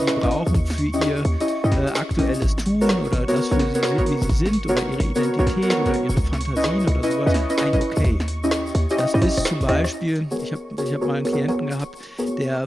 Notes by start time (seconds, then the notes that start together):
Already playing: C#6
0.00 C#4 D#5
0.07 C#4 E4 B4 D#5, snare, shaker
0.23 C#4 E4 B4 D#5, kick, closed hi-hat, shaker
0.31 open hi-hat
0.47 D#2, shaker
0.54 D#2, kick, closed hi-hat, shaker
0.70 snare, shaker
0.78 open hi-hat
0.93 C#4 E4 G4 D#5, shaker
1.01 snare, shaker
1.16 shaker
1.25 D#2, open hi-hat
1.40 C#4 E4 G4 D#5, closed hi-hat, shaker
1.48 closed hi-hat, shaker
1.64 G2 C#4 E4 G4 D#5, shaker
1.72 D#2 C#4 E4 G4 D#5, kick, snare, open hi-hat
1.87 closed hi-hat, shaker
1.95 snare, shaker
2.10 kick, closed hi-hat, shaker
2.19 A#1 C#4 E4 G4 D#5, open hi-hat
2.34 shaker
2.42 G#1 C#6, kick, closed hi-hat, shaker
2.58 snare, shaker
2.66 open hi-hat
2.81 B3 F#4 A#4 C#5, shaker
2.89 snare, shaker
3.04 shaker
3.12 G#1, open hi-hat
3.28 B3 F#4 A#4 C#5, closed hi-hat, shaker
3.36 closed hi-hat, shaker
3.51 B1 B3 F#4 A#4 C#5, shaker
3.59 G#1, snare, open hi-hat
3.74 B3 F#4 A#4 C#5, closed hi-hat, shaker
3.83 B3 F#4 A#4 C#5, snare, shaker
3.98 B3 F#4 A#4 C#5, kick, closed hi-hat, shaker
4.06 open hi-hat
4.22 D#1, shaker
4.29 G#1, kick, closed hi-hat, shaker
4.45 snare, shaker
4.53 open hi-hat
4.68 B3 F#4 A#4 C#5, shaker
4.77 snare, shaker
4.92 shaker
5.00 G#1, open hi-hat
5.15 B3 F#4 A#4 C#5, closed hi-hat, shaker
5.23 closed hi-hat, shaker
5.39 B1 B3 F#4 A#4 C#5, shaker
5.47 G#1, kick, snare, open hi-hat
5.62 B3 F#4 A#4 C#5, closed hi-hat, shaker
5.70 B3 F#4 A#4 C#5, snare, shaker
5.85 B3 F#4 A#4 C#5, kick, closed hi-hat, shaker
5.94 open hi-hat
6.09 D#1, shaker
6.16 C#2, kick, closed hi-hat, shaker
6.33 snare, shaker
6.41 open hi-hat
6.56 C#4 E4 B4 D#5, shaker
6.64 snare, shaker
6.80 shaker
6.87 C#2, open hi-hat
7.03 C#4 E4 B4 D#5, closed hi-hat, shaker
7.10 closed hi-hat, shaker
7.26 E2 C#4 E4 B4 D#5, shaker
7.34 C#2, snare, open hi-hat
7.50 C#4 E4 B4 D#5, closed hi-hat, shaker
7.58 C#4 E4 B4 D#5, snare, shaker
7.73 C#4 E4 B4 D#5, kick, closed hi-hat, shaker
7.81 open hi-hat
7.96 D#2, shaker
8.04 D#2, kick, closed hi-hat
8.20 snare, shaker
8.28 open hi-hat
8.44 C#4 E4 G4 D#5, shaker
8.51 snare, shaker
8.66 shaker
8.75 D#2, open hi-hat
8.90 C#4 E4 G4 D#5, closed hi-hat, shaker
8.98 cross-stick, closed hi-hat, shaker
9.14 G2 C#4 E4 G4 D#5, cross-stick, shaker
9.22 C#4 E4 G4 D#5, kick, cross-stick, open hi-hat
9.37 D#1, cross-stick, closed hi-hat, shaker
9.45 cross-stick, snare, shaker
9.61 kick, closed hi-hat, shaker
9.69 D#2 C#4 E4 G4 D#5, cross-stick, open hi-hat
9.84 cross-stick, shaker
9.92 C#6, closed hi-hat, shaker
10.08 shaker
10.16 closed hi-hat
10.31 B3 F#4 G#4 A#4 C#5, shaker
10.39 shaker
10.55 shaker
10.78 B3 F#4 G#4 A#4 C#5, closed hi-hat, shaker
10.86 closed hi-hat, shaker
11.01 B3 F#4 G#4 A#4 C#5, shaker
11.25 B3 F#4 G#4 A#4 C#5, closed hi-hat, shaker
11.33 B3 F#4 G#4 A#4 C#5, shaker
11.48 B3 F#4 G#4 A#4 C#5, closed hi-hat, shaker
11.71 closed hi-hat, shaker
11.80 closed hi-hat, shaker
11.96 shaker
12.03 closed hi-hat
12.18 B3 F#4 G#4 A#4 C#5, shaker
12.26 shaker
12.41 shaker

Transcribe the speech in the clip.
die brauchen für ihr äh, aktuelles Tun oder das für sie, wie sie sind oder ihre Identität oder ihre Fantasien oder sowas ein Okay. Das ist zum Beispiel, ich habe ich hab mal einen Klienten gehabt, der,